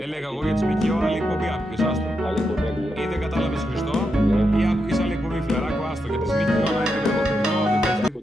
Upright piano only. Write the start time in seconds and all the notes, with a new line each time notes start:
0.42 D#3 D#4 D#5
0.62 F#3 F#4 G#4
1.01 D#3 D#4 D#5
1.20 F#3 F#4 G#4
1.39 F#3 F#4 G#4
1.79 D#3 D#4 D#5
2.18 F#3 F#4 A4
2.57 D3 D4 D5
2.97 F#3 F#4 A4
3.36 C#3 C#4 C#5
3.55 C#3 C#4 C#5
3.75 E3 E4 G#4
4.13 C#3 C#4 C#5
4.32 E3 E4 G#4
4.52 E3 E4 G#4
4.91 C#3 C#4 C#5
5.30 E3 E4 G#4
5.70 C#3 C#4 C#5
6.09 G3 G4 A#4
6.48 D#3 D#4 D#5
6.67 D#3 D#4
7.06 G#3 G#4
7.45 D#3 D#4
7.64 G#3 G#4
8.03 F#3 F#4